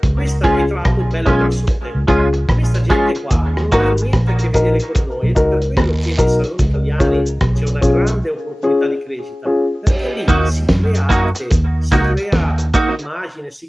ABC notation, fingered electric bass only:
X:1
M:4/4
L:1/16
Q:"Swing 16ths" 1/4=73
K:Ebm
V:1 name="Fingered electric bass" clef=bass
D,,4 C,,2 C,,2 z D,, D,,2 B,,,2 z2 | E,,2 A,,,2 B,,,2 B,,, z2 C,, D,,2 E,,2 C,, z | D,,4 C,,2 C,,2 z8 | z2 E,,2 G,,3 z E,,2 D,, z E,,2 z2 |]